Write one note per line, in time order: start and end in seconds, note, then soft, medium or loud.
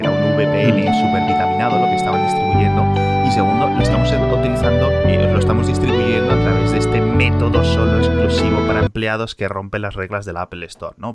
0.00 2.50 D3 medium
0.00 2.51 F#3 soft
0.00 2.51 A3 soft
0.00 2.50 A4 medium
0.04 2.51 D3 medium
0.04 0.90 D5 medium
0.47 1.28 A4 soft
0.88 2.51 A3 soft
0.88 1.28 F#5 medium
1.29 2.12 A4 soft
1.29 1.68 F#5 medium
1.71 2.52 F#3 soft
1.71 2.13 F#5 medium
2.13 2.54 A4 soft
2.13 2.95 G5 medium
2.52 3.75 G1 medium
2.52 7.51 D3 medium
2.52 5.02 G3 soft
2.52 5.01 G3 medium
2.52 5.02 B3 soft
2.52 5.02 G4 medium
2.96 3.77 B4 soft
2.96 3.82 G5 medium
3.37 5.01 D4 soft
3.78 4.59 B1 medium
3.78 4.61 B4 soft
3.78 4.63 E5 medium
4.21 5.02 G4 soft
4.61 5.02 E1 medium
4.61 5.04 B4 soft
4.61 5.43 D5 medium
5.04 6.26 F#1 medium
5.04 7.51 F#3 medium
5.04 7.53 F#3 medium
5.04 8.87 A3 soft
5.04 7.53 F#4 medium
5.47 6.29 D4 soft
5.89 6.71 F#4 soft
5.89 6.30 B4 medium
6.30 7.10 A1 medium
6.30 7.12 D4 soft
6.30 7.21 A4 medium
6.72 7.53 F#4 soft
7.14 7.53 F#1 medium
7.14 7.54 D4 soft
7.55 8.77 E1 medium
7.55 8.87 C3 medium
7.55 8.38 E3 medium
7.55 8.87 B3 medium
7.55 8.87 E4 medium
7.55 8.35 B4 medium
7.98 8.80 B3 soft
8.39 8.87 E3 soft
8.39 8.82 A4 medium
8.81 8.87 G1 medium
8.81 8.87 B3 soft
8.81 8.87 B4 medium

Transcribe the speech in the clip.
era un VPN mm. súper vitaminado lo que que estaban distribuyendo. Y segundo, lo estamos utilizando, eh, lo estamos distribuyendo a través de este método solo exclusivo para empleados que rompe las reglas del Apple Store, ¿no?